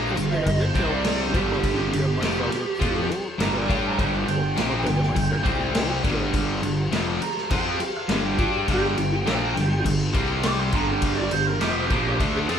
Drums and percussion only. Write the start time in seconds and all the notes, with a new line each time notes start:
0.17 crash
0.46 kick, crash
0.75 kick, crash
1.04 snare, crash
1.34 kick, crash
1.63 kick, crash
1.93 crash
2.22 snare, crash
2.52 snare, crash
2.81 kick, crash
3.11 crash
3.40 snare, crash
3.70 kick, crash
3.99 kick, crash
4.28 crash
4.57 snare, crash
4.86 snare, crash
5.03 snare
5.16 kick, crash
5.45 kick, crash
5.75 snare, crash
6.04 kick, crash
6.34 kick, crash
6.63 crash
6.92 snare, crash
7.22 crash
7.37 snare
7.50 kick, crash
7.80 crash
8.09 snare, crash
8.38 kick, crash
8.68 kick, crash
8.98 crash
9.27 snare, crash
9.57 snare, crash
9.86 kick, crash
10.14 kick, crash
10.43 snare, crash
10.72 kick, crash
11.02 kick, crash
11.31 crash
11.61 snare, crash
11.90 kick, crash
12.20 kick, crash
12.49 crash